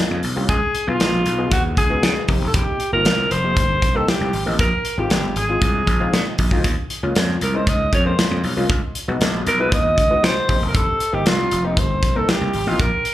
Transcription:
Already playing: analog polysynth A#3 C#4 F4 G#4, alto saxophone D#4
0.11 slap bass F2
0.23 slap bass B1, open hi-hat
0.36 slap bass C2, analog polysynth A#3 C#4 F4 G4
0.49 slap bass C#2, alto saxophone G#4, kick, closed hi-hat
0.75 closed hi-hat
0.87 slap bass B1, analog polysynth F#3 B3 D#4 G#4, alto saxophone F4
1.00 slap bass A#1, snare, closed hi-hat
1.26 slap bass B1, closed hi-hat
1.38 analog polysynth B3 D#4 F#4 G#4
1.52 slap bass D#2, alto saxophone F#4, kick, closed hi-hat
1.77 slap bass C#2, alto saxophone G#4, kick, closed hi-hat
1.90 analog polysynth B3 D#4 F#4 G#4
2.03 slap bass C#3, snare, closed hi-hat
2.28 slap bass F1, analog polysynth A#3 C4 D#4 G4, kick, open hi-hat
2.41 slap bass E1
2.47 alto saxophone A4
2.54 slap bass F1, alto saxophone G4, kick, closed hi-hat
2.80 closed hi-hat
2.92 slap bass G1, analog polysynth A#3 C4 D#4 F4, alto saxophone A#4
3.05 slap bass C2, snare, closed hi-hat
3.31 slap bass F1, alto saxophone C5, closed hi-hat
3.44 analog polysynth A#3 C4 D#4 G4
3.57 slap bass G1, kick, closed hi-hat
3.82 slap bass C2, kick, closed hi-hat
3.95 analog polysynth A#3 C4 D#4 G4, alto saxophone A4
4.08 alto saxophone G4, snare, closed hi-hat
4.21 slap bass C2
4.33 slap bass G#1, open hi-hat
4.46 slap bass A1, analog polysynth A#3 C4 D#4 G4
4.59 slap bass A#1, alto saxophone A#4, kick, closed hi-hat
4.85 closed hi-hat
4.98 slap bass G#1, analog polysynth G#3 C4 D#4 F4, alto saxophone G4
5.10 slap bass G1, snare, closed hi-hat
5.36 slap bass G#1, alto saxophone G#4, closed hi-hat
5.49 analog polysynth G#3 C4 D#4 F4
5.62 slap bass C2, kick, closed hi-hat
5.87 slap bass A#1, kick, closed hi-hat
6.00 analog polysynth G#3 C4 D#4 F4
6.13 slap bass A#2, snare, closed hi-hat
6.38 slap bass A#1, kick, open hi-hat
6.51 slap bass D2, analog polysynth G#3 C4 D#4 F4, kick
6.64 slap bass D#2, kick, closed hi-hat
6.90 closed hi-hat
7.03 slap bass C#2, analog polysynth G#3 A#3 C#4 F4
7.15 slap bass F2, snare, closed hi-hat
7.41 slap bass C2, alto saxophone A#4, closed hi-hat
7.54 analog polysynth G#3 A#3 C#4 D#4, alto saxophone C5
7.67 slap bass C#2, alto saxophone D#5, kick, closed hi-hat
7.93 slap bass F2, alto saxophone C#5, kick, closed hi-hat
8.05 analog polysynth G#3 A#3 C#4 F4, alto saxophone C5
8.19 snare, closed hi-hat
8.31 slap bass F2
8.44 slap bass B1, open hi-hat
8.57 slap bass C2, analog polysynth G#3 A#3 C#4 F4
8.69 slap bass C#2, kick, closed hi-hat
8.95 closed hi-hat
9.08 slap bass B1, analog polysynth G#3 B3 D#4 F#4
9.21 slap bass A#1, snare, closed hi-hat
9.46 slap bass B1, alto saxophone A#4, closed hi-hat
9.59 analog polysynth G#3 B3 D#4 F4, alto saxophone B4
9.72 slap bass D#2, alto saxophone D#5, kick, closed hi-hat
9.98 slap bass C#2, kick, closed hi-hat
10.10 analog polysynth G#3 B3 D#4 F#4
10.23 slap bass C#3, alto saxophone C5, snare, closed hi-hat
10.48 slap bass F1, analog polysynth A#3 C4 D#4 G4, kick, open hi-hat
10.62 slap bass E1
10.68 alto saxophone A#4
10.75 slap bass F1, alto saxophone A4, kick, closed hi-hat
11.00 closed hi-hat
11.13 slap bass G1, analog polysynth A#3 C4 D#4 G4, alto saxophone G4
11.26 slap bass C2, alto saxophone F4, snare, closed hi-hat
11.51 slap bass F1, closed hi-hat
11.64 analog polysynth A#3 C4 D#4 G4, alto saxophone D#4
11.77 slap bass G1, alto saxophone C5, kick, closed hi-hat
12.03 slap bass C2, kick, closed hi-hat
12.15 analog polysynth A#3 C4 D#4 A#4, alto saxophone A4
12.29 alto saxophone G4, snare, closed hi-hat
12.41 slap bass C2
12.53 slap bass G#1, open hi-hat
12.66 slap bass A1, analog polysynth A#3 C4 D#4 G4, alto saxophone F4
12.79 slap bass A#1, alto saxophone A#4, kick, closed hi-hat
13.05 closed hi-hat

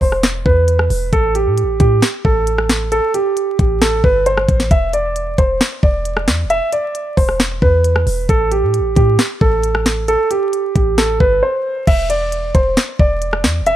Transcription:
0.01 808-style bass E1, grand piano C5, kick, open hi-hat
0.12 cross-stick
0.23 snare, closed hi-hat
0.46 808-style bass E2, grand piano B4, kick
0.68 closed hi-hat
0.79 cross-stick
0.90 808-style bass E1, open hi-hat
1.13 808-style bass A1, grand piano A4, kick, closed hi-hat
1.35 grand piano G4, closed hi-hat
1.46 808-style bass A2
1.58 closed hi-hat
1.63 808-style bass A1
1.80 808-style bass A2, grand piano G4, kick, closed hi-hat
2.02 snare, closed hi-hat
2.25 808-style bass A1, grand piano A4, kick
2.47 closed hi-hat
2.58 cross-stick
2.70 snare, closed hi-hat
2.92 grand piano A4, closed hi-hat
3.14 grand piano G4, closed hi-hat
3.37 closed hi-hat
3.59 808-style bass A1, grand piano G4, kick, closed hi-hat
3.81 grand piano A4, snare, closed hi-hat
4.04 808-style bass G1, grand piano B4, kick
4.26 grand piano C5, closed hi-hat
4.37 cross-stick
4.49 808-style bass A1, kick, closed hi-hat
4.60 snare
4.71 808-style bass E1, grand piano E5, kick, closed hi-hat
4.93 grand piano D5, closed hi-hat
5.16 closed hi-hat
5.38 808-style bass E1, grand piano C5, kick, closed hi-hat
5.61 snare, closed hi-hat
5.83 808-style bass E1, grand piano D5, kick
6.05 closed hi-hat
6.17 cross-stick
6.28 808-style bass E2, snare, closed hi-hat
6.44 808-style bass E1
6.50 grand piano E5, closed hi-hat
6.73 grand piano D5, closed hi-hat
6.95 closed hi-hat
7.17 808-style bass E1, grand piano C5, kick, open hi-hat
7.29 cross-stick
7.40 snare, closed hi-hat
7.62 808-style bass E2, grand piano B4, kick
7.84 closed hi-hat
7.96 cross-stick
8.07 808-style bass E1, open hi-hat
8.29 808-style bass A1, grand piano A4, kick, closed hi-hat
8.52 grand piano G4, closed hi-hat
8.63 808-style bass A2
8.74 closed hi-hat
8.80 808-style bass A1
8.96 808-style bass A2, grand piano G4, kick, closed hi-hat
9.19 snare, closed hi-hat
9.41 808-style bass A1, grand piano A4, kick
9.63 closed hi-hat
9.75 cross-stick
9.86 snare, closed hi-hat
10.08 grand piano A4, closed hi-hat
10.31 grand piano G4, closed hi-hat
10.53 closed hi-hat
10.75 808-style bass A1, grand piano G4, kick, closed hi-hat
10.98 grand piano A4, snare, closed hi-hat
11.20 808-style bass G1, grand piano B4, kick
11.43 grand piano C5
11.87 808-style bass E1, grand piano E5, kick, closed hi-hat, crash
12.10 grand piano D5, closed hi-hat
12.32 closed hi-hat
12.55 808-style bass E1, grand piano C5, kick, closed hi-hat
12.77 snare, closed hi-hat
12.99 808-style bass E1, grand piano D5, kick
13.22 closed hi-hat
13.33 cross-stick
13.44 808-style bass E2, snare, closed hi-hat
13.61 808-style bass E1
13.66 grand piano E5, closed hi-hat

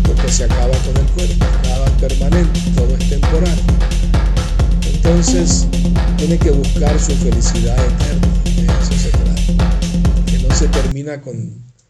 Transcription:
0.05 kick, closed hi-hat
0.17 synth arpeggio sound F3, snare, closed hi-hat
0.28 sub bass F1, synth arpeggio sound F3, closed hi-hat, open hi-hat
0.40 sub bass F1, closed hi-hat
0.50 synth arpeggio sound F3, kick, snare, closed hi-hat
0.62 sub bass F1, synth arpeggio sound F3, closed hi-hat
0.73 kick, snare, closed hi-hat, open hi-hat
0.85 sub bass F1, synth arpeggio sound F3, closed hi-hat
0.96 synth arpeggio sound F3, kick, closed hi-hat
1.08 closed hi-hat
1.18 sub bass F1, synth arpeggio sound F3, closed hi-hat, open hi-hat
1.30 sub bass F1, synth arpeggio sound F3, closed hi-hat
1.41 kick, snare, closed hi-hat
1.52 sub bass F1, synth arpeggio sound F3, snare, closed hi-hat
1.63 sub bass F1, synth arpeggio sound F3, open hi-hat
1.76 sub bass F1, closed hi-hat
1.87 synth arpeggio sound F3, kick, closed hi-hat
1.99 synth arpeggio sound F3, closed hi-hat
2.09 sub bass F1, closed hi-hat, open hi-hat
2.21 sub bass F1, synth arpeggio sound F3, closed hi-hat
2.32 synth arpeggio sound F3, kick, snare, closed hi-hat
2.44 sub bass F1, closed hi-hat
2.54 synth arpeggio sound F3, closed hi-hat, open hi-hat
2.67 sub bass F1, synth arpeggio sound F3, closed hi-hat
2.78 kick, closed hi-hat
2.90 synth arpeggio sound F3, closed hi-hat
3.00 sub bass F1, synth arpeggio sound F3, closed hi-hat, open hi-hat
3.12 sub bass F1, closed hi-hat
3.22 synth arpeggio sound F3, kick, snare, closed hi-hat
3.35 sub bass F1, synth arpeggio sound F3, closed hi-hat
3.46 sub bass F1, closed hi-hat, open hi-hat
3.58 sub bass F1, synth arpeggio sound F3, closed hi-hat
3.68 synth arpeggio sound F3, kick, closed hi-hat
3.80 snare, closed hi-hat
3.91 sub bass F1, synth arpeggio sound F3, closed hi-hat, open hi-hat
4.03 sub bass F1, synth arpeggio sound F3, closed hi-hat
4.14 kick, snare, closed hi-hat
4.26 sub bass F1, synth arpeggio sound F3, closed hi-hat
4.36 synth arpeggio sound F3, kick, snare, closed hi-hat, open hi-hat
4.49 sub bass F1, closed hi-hat
4.59 synth arpeggio sound F3, kick, closed hi-hat
4.71 synth arpeggio sound F3, closed hi-hat
4.82 sub bass F1, closed hi-hat, open hi-hat
4.94 sub bass F1, synth arpeggio sound D#3, closed hi-hat
5.04 synth arpeggio sound F3, kick, snare, closed hi-hat
5.17 sub bass F1, snare, closed hi-hat
5.27 sub bass F1, synth arpeggio sound C4, open hi-hat
5.39 sub bass F1, synth arpeggio sound F3, closed hi-hat
5.50 synth arpeggio sound F3, kick, closed hi-hat
5.62 closed hi-hat
5.72 sub bass F1, synth arpeggio sound F3, closed hi-hat, open hi-hat
5.85 sub bass F1, synth arpeggio sound F3, closed hi-hat
5.96 kick, snare, closed hi-hat
6.08 sub bass F1, synth arpeggio sound F3, closed hi-hat
6.19 synth arpeggio sound F3, closed hi-hat, open hi-hat
6.30 sub bass F1, closed hi-hat
6.41 synth arpeggio sound F3, kick, closed hi-hat
6.53 synth arpeggio sound F3, closed hi-hat
6.64 sub bass F1, closed hi-hat, open hi-hat
6.76 sub bass F1, synth arpeggio sound F3, closed hi-hat
6.87 synth arpeggio sound F3, kick, snare, closed hi-hat
6.99 sub bass F1, closed hi-hat
7.09 sub bass F1, synth arpeggio sound F3, closed hi-hat, open hi-hat
7.21 sub bass F1, synth arpeggio sound F3, closed hi-hat
7.32 kick, closed hi-hat
7.44 synth arpeggio sound F3, snare, closed hi-hat
7.55 sub bass F1, synth arpeggio sound F3, closed hi-hat, open hi-hat
7.67 sub bass F1, closed hi-hat
7.78 synth arpeggio sound F3, kick, snare, closed hi-hat
7.90 sub bass F1, synth arpeggio sound F3, closed hi-hat
7.99 kick, snare, closed hi-hat, open hi-hat
8.12 sub bass F1, synth arpeggio sound F3, closed hi-hat
8.23 synth arpeggio sound F3, kick, closed hi-hat
8.35 closed hi-hat
8.46 sub bass F1, synth arpeggio sound F3, closed hi-hat, open hi-hat
8.58 sub bass F1, synth arpeggio sound F3, closed hi-hat
8.68 kick, snare, closed hi-hat
8.80 sub bass F1, synth arpeggio sound F3, snare, closed hi-hat
8.91 sub bass F1, synth arpeggio sound F3, open hi-hat
9.03 sub bass F1, closed hi-hat
9.14 synth arpeggio sound F3, kick, closed hi-hat
9.26 synth arpeggio sound F3, closed hi-hat
9.37 sub bass F1, closed hi-hat, open hi-hat
9.49 sub bass F1, synth arpeggio sound F3, closed hi-hat
9.59 synth arpeggio sound F3, kick, snare, closed hi-hat
9.71 sub bass F1, closed hi-hat
9.82 synth arpeggio sound F3, closed hi-hat, open hi-hat
9.94 sub bass F1, synth arpeggio sound F3, closed hi-hat
10.05 kick, closed hi-hat
10.17 synth arpeggio sound F3, closed hi-hat
10.27 sub bass F1, synth arpeggio sound F3, closed hi-hat, open hi-hat
10.39 sub bass F1, closed hi-hat
10.50 synth arpeggio sound F3, kick, snare, closed hi-hat
10.62 sub bass F1, synth arpeggio sound F3, closed hi-hat
10.73 sub bass F1, snare, closed hi-hat, open hi-hat
10.85 sub bass F1, synth arpeggio sound F3, closed hi-hat

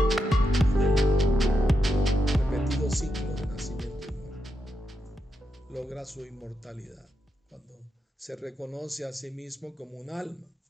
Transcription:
Already playing: ambient pad G3 B3 C4 E4 A4, felt piano G4
0.00 felt piano A4
0.10 shaker
0.18 finger snap
0.32 kick, claves, shaker
0.40 detuned saw bass G1
0.54 shaker
0.61 detuned saw bass G1, ambient pad D4 F#5, kick
0.75 felt piano G4
0.97 shaker
1.19 shaker
1.27 detuned saw bass D1
1.41 shaker
1.45 felt piano F#4
1.69 detuned saw bass G1, kick
1.84 shaker
2.06 shaker
2.28 shaker
2.35 detuned saw bass C2, ambient pad C4 D4 E4 A4, kick
2.48 felt piano D4
2.71 shaker
2.93 kick, shaker
3.00 detuned saw bass A1, felt piano F#4
3.15 shaker
3.22 detuned saw bass G1
3.36 shaker
3.43 detuned saw bass G1, kick
3.58 shaker
3.79 felt piano A4, kick, shaker
4.02 shaker
4.08 detuned saw bass B1, ambient pad D4 F#4, kick
4.45 shaker
4.67 shaker
4.74 detuned saw bass A1
4.89 shaker
5.17 detuned saw bass B1, kick
5.32 shaker
5.41 felt piano B4
5.54 shaker
5.76 shaker
5.82 detuned saw bass A1, ambient pad A3 C4 E4 G4 B4, kick
6.19 shaker
6.36 felt piano B4
6.41 kick, shaker
6.48 detuned saw bass G1
6.63 shaker
6.85 shaker
6.91 detuned saw bass C2, kick
7.06 shaker
7.13 detuned saw bass A1
7.27 kick, shaker
7.49 shaker

